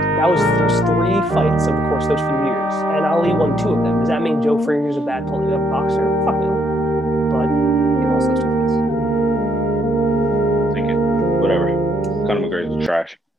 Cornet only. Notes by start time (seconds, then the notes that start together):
Already playing: A#4
0.83 F4
1.30 D#4
5.15 G5
7.02 G5
8.90 F5
9.83 F5
10.76 F5
12.61 D#5